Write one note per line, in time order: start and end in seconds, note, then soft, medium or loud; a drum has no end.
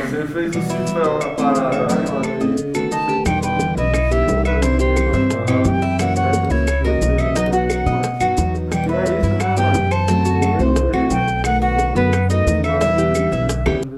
0.53 0.86 E2 soft
0.53 0.86 B2 medium
0.53 0.85 E3 medium
0.53 0.86 G3 medium
0.53 0.86 B3 medium
0.53 0.87 F#4 medium
0.53 claves medium
0.53 maracas medium
0.69 1.03 E4 medium
0.69 maracas medium
0.87 1.03 E3 soft
0.87 1.03 G3 soft
0.87 1.03 B3 soft
0.87 1.02 F#4 medium
0.87 maracas medium
1.04 1.21 B2 soft
1.04 1.20 E3 soft
1.04 1.21 G3 soft
1.04 1.20 B3 soft
1.04 1.20 F#4 soft
1.04 1.21 C5 medium
1.04 maracas soft
1.21 1.38 E5 medium
1.21 muted steel-string acoustic guitar stroke medium
1.21 claves medium
1.21 maracas medium
1.37 1.53 E3 soft
1.37 1.54 A3 medium
1.37 1.55 C4 medium
1.37 1.54 E4 medium
1.37 1.71 C5 medium
1.37 maracas medium
1.55 1.88 E3 soft
1.55 1.88 A3 soft
1.55 1.88 C4 soft
1.55 1.89 E4 soft
1.55 maracas medium
1.72 1.89 E5 medium
1.72 claves medium
1.72 maracas soft
1.88 2.23 F#2 medium
1.88 2.23 A2 medium
1.88 2.22 E3 medium
1.88 2.22 A3 medium
1.88 2.23 C4 medium
1.88 2.23 E4 medium
1.88 maracas medium
2.06 maracas medium
2.23 2.40 E3 soft
2.23 2.40 A3 soft
2.23 2.39 C4 soft
2.23 2.39 E4 soft
2.23 2.40 A4 medium
2.23 claves medium
2.23 maracas medium
2.40 2.57 A2 soft
2.40 2.57 E3 soft
2.40 2.56 A3 soft
2.40 2.57 C4 medium
2.40 2.57 E4 soft
2.40 2.74 D#5 medium
2.40 maracas soft
2.57 muted steel-string acoustic guitar stroke medium
2.57 maracas medium
2.74 2.90 D#3 soft
2.74 2.90 A3 medium
2.74 2.91 B3 soft
2.74 2.91 F#4 medium
2.74 2.91 A4 medium
2.74 claves medium
2.74 maracas medium
2.91 3.25 D#3 soft
2.91 3.25 A3 soft
2.91 3.25 B3 soft
2.91 3.09 D#4 medium
2.91 3.26 F#4 soft
2.91 3.24 A5 medium
2.91 maracas medium
3.09 3.26 G4 medium
3.09 maracas soft
3.25 3.73 E2 medium
3.25 3.59 B2 medium
3.25 3.59 E3 medium
3.25 3.59 G3 medium
3.25 3.60 B3 medium
3.25 3.60 E4 medium
3.25 3.42 G5 medium
3.25 high bongo medium
3.25 claves medium
3.25 maracas medium
3.43 3.76 B4 medium
3.43 3.75 G5 medium
3.43 high bongo soft
3.43 maracas medium
3.59 3.76 E3 soft
3.59 3.77 G3 medium
3.59 3.77 B3 soft
3.59 3.76 E4 soft
3.59 high bongo soft
3.59 maracas medium
3.77 4.25 B1 medium
3.77 3.93 E3 soft
3.77 3.93 G3 soft
3.77 3.93 B3 medium
3.77 3.94 E4 medium
3.77 4.11 E4 medium
3.77 4.13 D#5 medium
3.77 maracas soft
3.94 muted steel-string acoustic guitar stroke medium
3.94 high bongo medium
3.94 claves medium
3.94 maracas medium
4.11 4.26 E3 medium
4.11 4.27 G3 medium
4.11 4.28 B3 medium
4.11 4.28 E4 medium
4.11 4.45 G4 medium
4.11 4.45 E5 loud
4.11 high bongo soft
4.11 maracas soft
4.28 5.08 C2 medium
4.28 4.62 E3 soft
4.28 4.62 G3 soft
4.28 4.62 B3 soft
4.28 4.62 E4 soft
4.28 high bongo soft
4.28 low bongo medium
4.28 maracas medium
4.45 4.64 B4 medium
4.45 4.62 E5 medium
4.45 high bongo soft
4.45 claves medium
4.45 maracas soft
4.62 4.96 C3 medium
4.62 4.95 E3 medium
4.62 4.95 G3 medium
4.62 4.96 C4 medium
4.62 4.79 E4 medium
4.62 4.97 E4 medium
4.62 4.79 C5 medium
4.62 high bongo medium
4.62 maracas medium
4.79 5.13 G4 medium
4.79 5.67 C5 medium
4.79 high bongo soft
4.79 maracas medium
4.96 5.13 E3 soft
4.96 5.13 G3 soft
4.96 5.13 C4 soft
4.96 5.12 E4 medium
4.96 high bongo medium
4.96 claves medium
4.96 maracas medium
5.13 5.61 G2 medium
5.13 5.30 E3 soft
5.13 5.30 G3 soft
5.13 5.30 C4 medium
5.13 5.30 E4 soft
5.13 5.47 E5 medium
5.13 maracas soft
5.30 muted steel-string acoustic guitar stroke medium
5.30 high bongo medium
5.30 maracas medium
5.47 5.64 E3 medium
5.47 5.65 G3 medium
5.47 5.65 C4 medium
5.47 5.64 E4 medium
5.47 5.81 G4 medium
5.47 high bongo soft
5.47 claves medium
5.47 maracas medium
5.65 6.44 F#2 medium
5.65 5.98 E3 soft
5.65 5.99 C4 soft
5.65 5.99 E4 soft
5.65 6.00 G5 medium
5.65 high bongo soft
5.65 low bongo medium
5.65 maracas medium
5.82 6.15 E4 medium
5.82 high bongo soft
5.82 maracas soft
5.99 6.32 C#3 medium
5.99 6.32 E3 medium
5.99 6.33 A#3 medium
5.99 6.33 C#4 medium
5.99 6.33 F#4 medium
5.99 6.16 F#5 medium
5.99 high bongo medium
5.99 claves medium
5.99 maracas medium
6.16 6.49 C#5 medium
6.16 6.53 F#5 medium
6.16 high bongo soft
6.16 maracas medium
6.33 6.50 E3 soft
6.33 6.50 A#3 soft
6.33 6.49 C#4 medium
6.33 6.49 F#4 medium
6.33 high bongo medium
6.33 maracas medium
6.50 6.98 C#2 medium
6.50 6.67 E3 soft
6.50 6.67 A#3 soft
6.50 6.67 C#4 medium
6.50 6.83 E4 medium
6.50 6.67 F#4 medium
6.50 6.85 C#5 medium
6.50 maracas soft
6.67 muted steel-string acoustic guitar stroke medium
6.67 high bongo medium
6.67 claves medium
6.67 maracas medium
6.84 7.00 E3 medium
6.84 7.01 A#3 medium
6.84 7.01 C#4 medium
6.84 7.01 F#4 medium
6.84 7.18 A#4 medium
6.84 7.21 D#5 medium
6.84 high bongo soft
7.01 7.81 B1 medium
7.01 7.35 E3 soft
7.01 7.35 A#3 soft
7.01 7.35 C#4 soft
7.01 7.36 F#4 medium
7.01 high bongo soft
7.01 low bongo medium
7.01 maracas medium
7.18 7.35 D#5 medium
7.18 7.38 E5 medium
7.18 high bongo soft
7.18 claves medium
7.18 maracas soft
7.35 7.69 B2 medium
7.35 7.68 F#3 medium
7.35 7.69 B3 medium
7.35 7.52 D#4 medium
7.35 7.69 D#4 medium
7.35 7.70 F#4 medium
7.35 7.53 D#5 medium
7.35 high bongo medium
7.35 maracas medium
7.53 7.86 F#4 medium
7.53 8.25 F#5 medium
7.53 high bongo soft
7.53 maracas medium
7.69 7.86 F#3 soft
7.69 7.86 B3 soft
7.69 7.86 D#4 soft
7.69 7.85 F#4 medium
7.69 high bongo soft
7.69 claves medium
7.69 maracas medium
7.86 8.18 B2 medium
7.86 8.02 F#3 soft
7.86 8.02 B3 soft
7.86 8.03 D#4 soft
7.86 8.03 F#4 medium
7.86 8.20 D#5 medium
7.86 maracas soft
8.03 muted steel-string acoustic guitar stroke medium
8.03 high bongo medium
8.03 maracas medium
8.20 8.36 F#2 medium
8.20 8.36 F#3 soft
8.20 8.37 B3 medium
8.20 8.37 D#4 medium
8.20 8.37 F#4 medium
8.20 8.54 F#4 medium
8.20 high bongo soft
8.20 claves medium
8.20 maracas medium
8.37 9.17 E2 medium
8.37 8.71 F#3 soft
8.37 8.72 B3 soft
8.37 8.72 D#4 soft
8.37 8.72 F#4 soft
8.37 high bongo soft
8.37 low bongo medium
8.37 maracas medium
8.55 high bongo soft
8.55 maracas soft
8.72 9.05 B2 medium
8.72 9.05 E3 medium
8.72 9.06 G3 medium
8.72 9.06 B3 medium
8.72 9.06 E4 medium
8.72 8.88 G5 medium
8.72 high bongo medium
8.72 claves medium
8.72 maracas medium
8.89 9.22 B4 medium
8.89 9.43 E5 medium
8.89 high bongo soft
9.06 9.23 E3 soft
9.06 9.23 G3 soft
9.06 9.22 B3 soft
9.06 9.21 E4 medium
9.06 high bongo soft
9.06 maracas medium
9.23 9.70 G2 medium
9.23 9.39 E3 soft
9.23 9.39 G3 soft
9.23 9.39 B3 soft
9.23 9.39 E4 medium
9.23 9.56 E4 medium
9.23 maracas soft
9.40 9.58 F#5 medium
9.40 muted steel-string acoustic guitar stroke soft
9.40 high bongo medium
9.40 claves medium
9.40 maracas medium
9.57 9.73 E3 medium
9.57 9.74 G3 medium
9.57 9.74 B3 medium
9.57 9.73 E4 medium
9.57 9.90 G4 medium
9.57 9.94 G5 loud
9.57 high bongo soft
9.57 maracas medium
9.74 10.54 F#2 medium
9.74 10.07 E3 soft
9.74 10.08 B3 soft
9.74 10.08 E4 medium
9.74 high bongo soft
9.74 low bongo medium
9.74 maracas medium
9.91 10.08 C5 medium
9.91 10.60 A5 loud
9.91 high bongo soft
9.91 claves medium
9.91 maracas soft
10.08 10.40 F#3 medium
10.08 10.41 A3 medium
10.08 10.25 C4 medium
10.08 10.41 C4 medium
10.08 10.42 F#4 medium
10.08 high bongo medium
10.08 maracas medium
10.25 10.58 F#4 medium
10.25 high bongo soft
10.25 maracas medium
10.42 10.58 F#3 soft
10.42 10.59 A3 soft
10.42 10.59 C4 soft
10.42 10.58 F#4 medium
10.42 high bongo soft
10.42 claves medium
10.42 maracas medium
10.59 10.91 C2 medium
10.59 10.75 A3 soft
10.59 10.76 C4 medium
10.59 10.76 F#4 medium
10.59 10.93 C5 medium
10.59 maracas soft
10.76 muted steel-string acoustic guitar stroke medium
10.76 high bongo medium
10.76 maracas medium
10.93 11.09 C2 medium
10.93 11.10 A3 medium
10.93 11.10 C4 medium
10.93 11.10 F#4 medium
10.93 11.27 F#4 medium
10.93 high bongo soft
10.93 claves medium
11.10 11.90 B1 medium
11.10 11.44 F#3 soft
11.10 11.44 A3 medium
11.10 11.45 C4 medium
11.10 11.43 G5 loud
11.10 high bongo soft
11.10 low bongo medium
11.10 maracas medium
11.28 high bongo soft
11.28 maracas soft
11.44 11.78 B2 medium
11.44 11.77 D#3 medium
11.44 11.78 A3 medium
11.44 11.79 B3 medium
11.44 11.79 F#4 medium
11.44 11.61 F#5 loud
11.44 high bongo medium
11.44 claves medium
11.44 maracas medium
11.62 11.95 F#4 medium
11.62 11.94 F#5 loud
11.62 high bongo soft
11.79 11.95 D#3 soft
11.79 11.95 B3 medium
11.79 11.94 F#4 medium
11.79 high bongo medium
11.79 maracas medium
11.95 12.43 F#2 loud
11.95 12.12 D#3 soft
11.95 12.12 A3 soft
11.95 12.29 B3 medium
11.95 12.12 B3 soft
11.95 12.12 F#4 medium
11.95 12.28 B4 medium
11.95 maracas soft
12.13 muted steel-string acoustic guitar stroke medium
12.13 high bongo medium
12.13 claves medium
12.13 maracas medium
12.30 12.46 D#3 soft
12.30 12.46 A3 medium
12.30 12.47 B3 medium
12.30 12.63 D#4 medium
12.30 12.46 F#4 medium
12.30 12.62 D#5 medium
12.30 high bongo soft
12.30 maracas medium
12.46 13.26 E2 medium
12.46 12.80 D#3 soft
12.46 12.81 A3 medium
12.46 12.80 B3 medium
12.46 12.81 F#4 soft
12.46 high bongo soft
12.46 low bongo medium
12.46 maracas medium
12.64 12.80 E5 medium
12.64 13.79 E5 medium
12.64 high bongo soft
12.64 claves medium
12.64 maracas soft
12.80 13.14 B2 medium
12.80 13.14 E3 medium
12.80 13.14 G3 medium
12.80 13.15 B3 medium
12.80 12.98 E4 medium
12.80 13.15 E4 medium
12.80 high bongo medium
12.80 maracas medium
12.98 13.31 G4 medium
12.98 high bongo soft
12.98 maracas medium
13.15 13.31 E3 soft
13.15 13.32 G3 soft
13.15 13.31 B3 soft
13.15 13.30 E4 soft
13.15 high bongo soft
13.15 claves medium
13.15 maracas medium
13.32 13.64 B1 medium
13.32 13.48 E3 soft
13.32 13.48 G3 medium
13.32 13.49 B3 soft
13.32 13.48 E4 medium
13.32 13.65 E5 medium
13.32 maracas soft
13.49 muted steel-string acoustic guitar stroke medium
13.49 high bongo medium
13.49 maracas medium
13.66 13.82 D#2 medium
13.66 13.81 E3 medium
13.66 13.82 G3 medium
13.66 13.82 B3 medium
13.66 13.82 E4 medium
13.66 13.83 G4 medium
13.66 high bongo medium
13.66 claves medium